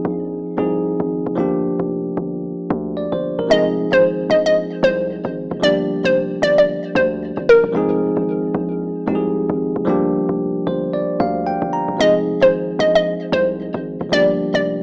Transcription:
0.00 0.54 F3 medium
0.00 0.55 C4 medium
0.00 0.56 D#4 medium
0.00 0.57 G#4 medium
0.05 0.42 A#1 medium
0.57 0.95 C2 medium
0.57 1.34 F3 medium
0.57 1.37 C4 medium
0.57 1.38 D#4 medium
0.57 1.38 G#4 medium
1.00 1.23 G#1 medium
1.26 1.36 F1 medium
1.35 1.74 G1 loud
1.35 3.45 F3 medium
1.35 3.46 A#3 medium
1.35 3.46 D4 medium
1.40 3.47 G4 medium
1.80 2.13 F1 loud
2.17 2.54 G1 loud
2.70 3.07 D2 loud
2.97 3.12 D5 medium
3.12 3.36 G1 loud
3.12 3.38 C5 medium
3.39 3.49 D#1 medium
3.39 3.64 A#4 medium
3.48 3.87 F1 loud
3.48 5.57 F3 medium
3.48 5.58 G#3 medium
3.48 5.58 C4 medium
3.48 5.59 D#4 medium
3.48 3.64 D#5 loud
3.53 5.60 G#4 medium
3.92 4.25 G#1 medium
3.92 4.02 C5 medium
4.30 4.67 A#1 medium
4.30 4.43 D#5 medium
4.46 4.55 D#5 medium
4.83 5.20 C2 medium
4.83 4.96 C5 medium
5.25 5.48 G#1 medium
5.51 5.61 F1 medium
5.60 5.99 G1 loud
5.60 7.70 F3 medium
5.60 7.70 G3 medium
5.60 7.71 A#3 medium
5.60 7.71 D4 medium
5.60 5.76 D5 loud
5.65 7.72 G4 medium
6.04 6.38 F1 medium
6.04 6.14 C5 medium
6.42 6.79 G1 loud
6.42 6.56 D5 loud
6.58 6.67 D5 medium
6.95 7.32 D2 loud
6.95 7.09 C5 medium
7.37 7.60 G1 medium
7.49 7.62 A#4 medium
7.64 7.73 D#1 medium
7.72 8.12 F1 loud
7.72 9.04 F3 medium
7.72 9.04 G#3 medium
7.72 9.05 C4 medium
7.72 9.06 D#4 medium
7.77 9.06 G#4 loud
8.17 8.50 G#1 medium
8.54 8.91 A#1 medium
9.06 9.44 C2 medium
9.06 9.83 F3 medium
9.06 9.87 G#3 medium
9.06 9.87 C4 medium
9.06 9.88 D#4 medium
9.06 9.16 G4 medium
9.15 9.91 G#4 medium
9.50 9.73 G#1 medium
9.76 9.86 F1 medium
9.85 10.24 G1 loud
9.85 11.94 F3 medium
9.85 11.95 G3 medium
9.85 11.96 A#3 medium
9.85 11.96 D4 medium
9.90 11.97 G4 loud
10.29 10.62 F1 medium
10.67 11.04 G1 loud
10.67 10.92 C5 medium
10.93 11.18 D5 medium
11.20 11.57 D2 loud
11.20 11.45 F5 medium
11.47 11.71 G5 medium
11.62 11.85 G1 medium
11.73 11.98 A#5 medium
11.88 11.98 D#1 medium
11.97 12.36 F1 loud
11.97 14.07 F3 medium
11.97 14.07 G#3 medium
11.97 14.08 C4 medium
11.97 14.09 D#4 medium
11.97 12.13 D#5 loud
12.02 14.09 G#4 medium
12.41 12.75 G#1 medium
12.41 12.52 C5 medium
12.79 13.16 A#1 medium
12.79 12.93 D#5 medium
12.95 13.05 D#5 medium
13.32 13.69 C2 loud
13.32 13.46 C5 medium
13.74 13.98 G#1 medium
14.01 14.11 F1 medium
14.09 14.49 G1 loud
14.09 14.82 F3 medium
14.09 14.82 G3 medium
14.09 14.82 A#3 medium
14.09 14.82 D4 medium
14.09 14.26 D5 loud
14.14 14.82 G4 medium
14.54 14.82 F1 loud
14.54 14.64 D5 medium

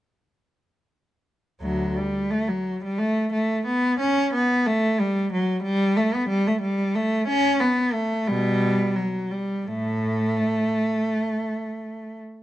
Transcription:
1.61 1.94 D2 medium
1.61 1.94 F#3 medium
1.96 2.31 G3 medium
2.31 2.48 A3 medium
2.48 2.82 F#3 medium
2.84 3.00 G3 medium
2.98 3.31 A3 medium
3.32 3.65 A3 medium
3.66 3.99 B3 medium
4.00 4.33 C#4 medium
4.34 4.66 B3 medium
4.66 4.99 A3 medium
5.00 5.32 G3 medium
5.33 5.64 F#3 medium
5.63 5.96 G3 medium
5.96 6.14 A3 medium
6.13 6.30 B3 medium
6.29 6.46 G3 medium
6.47 6.64 A3 medium
6.61 6.95 G3 medium
6.95 7.29 A3 medium
7.28 7.61 C#4 medium
7.60 7.95 B3 medium
7.93 8.28 A3 medium
8.27 8.93 B2 medium
8.27 8.96 G3 medium
8.96 9.32 F#3 medium
9.31 9.68 G3 medium
9.66 10.72 A2 medium
9.66 12.19 A3 medium

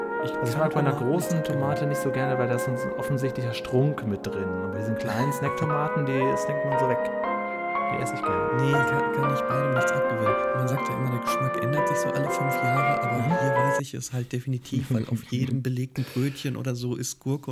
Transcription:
0.00 1.25 A#2 soft
0.00 1.26 F3 soft
0.00 0.22 G#3 soft
0.00 0.75 A#3 soft
0.00 0.49 C#4 soft
0.00 1.26 F4 medium
0.00 0.75 F#4 medium
0.00 0.21 G#4 medium
0.00 1.23 A#4 medium
0.00 1.26 F5 medium
0.00 0.73 F#5 medium
0.00 0.24 G#5 medium
0.19 0.63 G#3 soft
0.19 0.69 D#4 medium
0.19 0.71 D#5 medium
0.49 0.89 C#4 soft
0.73 1.14 A#3 soft
0.73 1.20 F#4 medium
0.73 1.23 F#5 medium
1.00 1.24 G#3 soft
1.22 3.19 D#2 medium
1.22 1.70 D#4 soft
1.22 3.93 C5 medium
1.22 1.73 D#5 medium
1.48 1.89 F3 soft
1.71 2.14 G#3 soft
1.71 2.20 F4 soft
1.71 2.23 F5 medium
1.99 2.39 C#4 soft
2.21 2.63 G#3 soft
2.21 4.70 F#4 medium
2.21 4.73 F#5 medium
2.48 2.88 C#4 soft
2.74 3.13 A#3 soft
2.97 3.38 G#3 soft
3.23 5.20 D#2 medium
3.46 3.88 F3 soft
3.72 4.13 G#3 soft
3.98 4.39 C#4 soft
4.23 4.63 G#3 medium
4.23 4.75 A#4 medium
4.48 4.89 C#4 medium
4.72 5.13 A#3 medium
4.72 5.25 C#5 medium
4.99 5.24 G#3 soft
5.19 7.20 B1 medium
5.19 5.46 B4 medium
5.19 6.24 B4 medium
5.19 5.47 B5 medium
5.46 5.88 F#3 soft
5.46 5.71 C#5 medium
5.46 5.72 C#6 medium
5.70 6.13 G#3 medium
5.70 6.19 D#5 medium
5.70 6.22 D#6 medium
5.98 6.39 C#4 medium
6.21 6.64 G#4 medium
6.21 6.70 B4 medium
6.21 7.26 D#5 medium
6.21 6.73 B5 medium
6.47 6.89 C#4 soft
6.72 7.15 B3 medium
6.72 7.21 A#4 medium
6.72 7.24 A#5 loud
6.99 7.25 G#3 medium
7.24 9.23 C#2 medium
7.24 7.72 C5 medium
7.24 8.24 F5 medium
7.24 7.74 C6 loud
7.52 7.91 F3 medium
7.75 8.16 G#3 medium
7.75 8.22 C#5 medium
7.75 8.25 C#6 loud
8.01 8.41 D#4 medium
8.23 8.66 G#4 medium
8.23 9.27 A#4 medium
8.23 8.72 D#5 medium
8.23 8.75 D#6 loud
8.50 8.91 D#4 medium
8.73 9.16 A#3 medium
8.73 9.22 F5 medium
8.73 9.25 F6 loud
9.01 9.26 G#3 medium
9.23 11.24 D#2 medium
9.23 11.02 C5 medium
9.23 9.49 D5 medium
9.23 9.50 D6 loud
9.50 9.93 F3 medium
9.50 9.75 D#5 medium
9.50 9.76 D#6 medium
9.76 10.19 G3 medium
9.76 10.25 F5 medium
9.76 10.28 F6 loud
10.04 10.44 C4 medium
10.26 10.69 G4 medium
10.26 10.75 D5 medium
10.26 10.78 D6 loud
10.54 10.94 C4 medium
10.77 11.19 A#3 medium
10.77 11.25 C5 medium
10.77 11.28 C6 loud
11.04 11.29 G3 medium
11.27 13.27 F2 medium
11.27 12.28 D5 medium
11.27 11.74 D5 medium
11.27 11.77 D6 loud
11.54 11.93 F3 medium
11.77 12.18 G3 medium
11.77 12.25 B4 medium
11.77 12.28 B5 loud
12.04 12.44 C4 medium
12.26 12.70 G4 medium
12.26 12.76 C5 medium
12.26 13.30 F5 loud
12.26 12.79 C6 medium
12.53 12.95 C4 medium
12.77 13.20 A3 medium
12.77 13.27 D5 medium
12.77 13.30 D6 loud
13.06 13.31 G3 medium
13.30 13.79 F#2 medium
13.30 13.55 A4 medium
13.30 13.79 C#5 loud
13.30 13.57 A5 loud
13.56 13.79 C#3 medium
13.56 13.79 B4 medium
13.56 13.79 B5 loud

